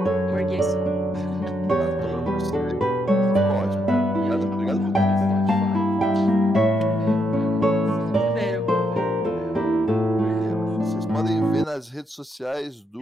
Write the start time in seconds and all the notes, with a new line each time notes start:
0.05 F#2 A4 C#5
0.32 D3
0.58 F#3 A4 D5
0.86 D4
1.14 D3
1.42 F#3
1.70 E2 G4 C#5
1.99 B2
2.26 G3 G4 B4
2.53 D4 F#4 A4
2.81 B2 G4 B4
3.08 G3 A4 C#5
3.35 G2 B4 D5
3.61 G3
3.88 B3 B4 E5
4.15 E4
4.41 G3
4.68 B3
4.95 G2 E5 G5
5.21 G3
5.49 A#3 F5 A5
5.75 E4
6.01 G3 E5 G5
6.28 A#3
6.54 A2 C#5 E5
6.80 E3
7.07 A3
7.33 C#4
7.61 E3 A4 C#5
7.87 A3
8.14 A#2 A#4 D5
8.41 A#3
8.68 F3 A4 C5
8.96 D4 G4 A#4
9.24 E2 F4 A4
9.55 A#3 D4 E4 G4
9.87 A2 F4 A4
10.19 A3
10.49 F3
10.80 D4
11.09 A2
11.41 E3 C#4